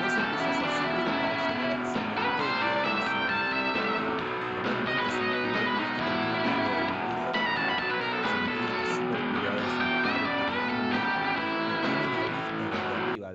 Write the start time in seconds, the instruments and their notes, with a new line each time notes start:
Already playing: overdriven electric guitar E2 B2, lead electric guitar G4
0.15 fingered electric bass E1, overdriven electric guitar E2 C#3, lead electric guitar A4, snare, open hi-hat
0.34 tonewheel organ D4 F#4 G4
0.38 fingered electric bass E1, overdriven electric guitar E2 C#3, lead electric guitar E4, open hi-hat
0.58 fingered electric bass E1, overdriven electric guitar E2 B2, tonewheel organ D4 F#4 A4, lead electric guitar D4, kick, open hi-hat
0.82 fingered electric bass E1, lead electric guitar E4, open hi-hat
1.04 fingered electric bass E1, overdriven electric guitar E2 C#3, snare, open hi-hat
1.27 fingered electric bass E1, overdriven electric guitar E2 C#3, kick, open hi-hat
1.49 fingered electric bass E1, overdriven electric guitar E2 B2, kick, open hi-hat
1.71 fingered electric bass E1, kick, open hi-hat
1.94 fingered electric bass E1, overdriven electric guitar E2 C#3, snare, open hi-hat
2.16 fingered electric bass E1, overdriven electric guitar E2 C#3, tonewheel organ D4 F#4 G4, lead electric guitar B4, snare
2.28 floor tom
2.36 fingered electric bass C2, overdriven electric guitar C3, tonewheel organ D4 E4 B4, kick, open hi-hat, crash
2.40 overdriven electric guitar G3, lead electric guitar C5
2.61 fingered electric bass C2, lead electric guitar D5, open hi-hat
2.83 fingered electric bass C2, overdriven electric guitar C3 A3, lead electric guitar E5, snare, open hi-hat
3.06 fingered electric bass C2, overdriven electric guitar C3 A3, lead electric guitar G5, kick, open hi-hat
3.29 fingered electric bass C2, overdriven electric guitar C3 G3, lead electric guitar A5, kick, open hi-hat
3.51 fingered electric bass C2, lead electric guitar E5, kick, open hi-hat
3.74 fingered electric bass C2, overdriven electric guitar C3 A3, snare, open hi-hat
3.94 fingered electric bass A1, overdriven electric guitar C3, tonewheel organ D4 E4 F#4, open hi-hat
3.98 overdriven electric guitar A3
4.16 fingered electric bass B1, overdriven electric guitar B2, tonewheel organ D#4 A4 C5, kick, open hi-hat
4.20 overdriven electric guitar F#3
4.41 fingered electric bass B1, open hi-hat
4.63 fingered electric bass B1, overdriven electric guitar B2 G#3, snare, open hi-hat
4.86 fingered electric bass B1, overdriven electric guitar B2 G#3, lead electric guitar D#5, kick, open hi-hat
4.98 lead electric guitar B4
5.08 fingered electric bass B1, overdriven electric guitar B2 F#3, lead electric guitar D#4, kick, open hi-hat
5.22 lead electric guitar D#5
5.31 fingered electric bass B1, lead electric guitar B4, kick, open hi-hat
5.44 lead electric guitar D#4
5.53 fingered electric bass B1, overdriven electric guitar B2 G#3, lead electric guitar D#5, snare, open hi-hat
5.66 lead electric guitar B4
5.76 fingered electric bass B1, overdriven electric guitar B2 G#3, tonewheel organ D#4 A4 C5, lead electric guitar D#4, open hi-hat
5.97 fingered electric bass E1, overdriven electric guitar E2 B2, lead electric guitar E4, tonewheel organ F#4 G4 D5, kick, crash
6.21 fingered electric bass E1, open hi-hat
6.44 fingered electric bass E1, overdriven electric guitar E2 C#3, snare, open hi-hat
6.66 fingered electric bass E1, overdriven electric guitar E2 C#3, kick, open hi-hat
6.88 fingered electric bass E1, overdriven electric guitar E2 B2, kick, open hi-hat
7.11 fingered electric bass E1, kick, open hi-hat
7.33 fingered electric bass E1, overdriven electric guitar E2 C#3, lead electric guitar B5, snare, open hi-hat
7.46 lead electric guitar A#5
7.55 fingered electric bass A1, overdriven electric guitar E2 C#3, tonewheel organ F#4 G4 B4, lead electric guitar A5, open hi-hat
7.69 lead electric guitar B5
7.77 fingered electric bass B1, overdriven electric guitar B2 F#3, tonewheel organ D#4 A4 C5, lead electric guitar A5, kick, open hi-hat
7.90 lead electric guitar B4
8.00 fingered electric bass B1, lead electric guitar A#4, open hi-hat
8.13 lead electric guitar A4
8.23 fingered electric bass B1, overdriven electric guitar B2 G#3, lead electric guitar B4, snare, open hi-hat
8.45 fingered electric bass B1, overdriven electric guitar B2 G#3, lead electric guitar A4, kick, open hi-hat
8.68 fingered electric bass B1, overdriven electric guitar B2 F#3, kick, snare
8.90 fingered electric bass B1, high tom
9.01 high tom
9.12 fingered electric bass B1, overdriven electric guitar B2 G#3, tonewheel organ G5, mid tom
9.34 fingered electric bass B1, overdriven electric guitar B2 G#3, tonewheel organ D#4 A4 B4 F#5, floor tom
9.47 floor tom
9.56 fingered electric bass E1, overdriven electric guitar E2 B2, tonewheel organ F#4 G4 D5, kick, crash
9.80 fingered electric bass E1, lead electric guitar G5
10.03 fingered electric bass E1, overdriven electric guitar E2 C#3, lead electric guitar E5, snare, open hi-hat
10.25 fingered electric bass E1, overdriven electric guitar E2 C#3, lead electric guitar D5, kick
10.48 fingered electric bass E1, overdriven electric guitar E2 B2, lead electric guitar B4, kick, open hi-hat
10.69 fingered electric bass E1, lead electric guitar A4, kick, snare
10.91 fingered electric bass E1, overdriven electric guitar E2 C#3, lead electric guitar G4, snare, open hi-hat
11.14 fingered electric bass G#1, overdriven electric guitar E2 C#3, tonewheel organ F#4 G4 D5
11.35 fingered electric bass A1, overdriven electric guitar A2 E3, tonewheel organ C4 G4 B4, lead electric guitar E4, kick, open hi-hat
11.59 fingered electric bass A1
11.81 fingered electric bass A1, overdriven electric guitar A2 F#3, snare, open hi-hat
12.04 fingered electric bass A1, overdriven electric guitar A2 F#3, kick
12.27 fingered electric bass A1, overdriven electric guitar A2 E3, kick, open hi-hat
12.49 fingered electric bass A1, kick
12.71 fingered electric bass A1, overdriven electric guitar A2 F#3, snare, open hi-hat
12.93 fingered electric bass A1, overdriven electric guitar A2 F#3, tonewheel organ C4 G4 C5